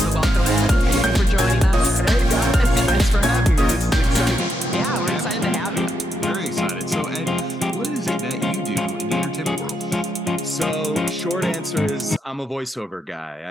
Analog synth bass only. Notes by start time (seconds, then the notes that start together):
Already playing: G#1
1.04 A#1
1.38 A#1
1.73 A#1
2.88 A#1
3.23 A#1
3.58 A#1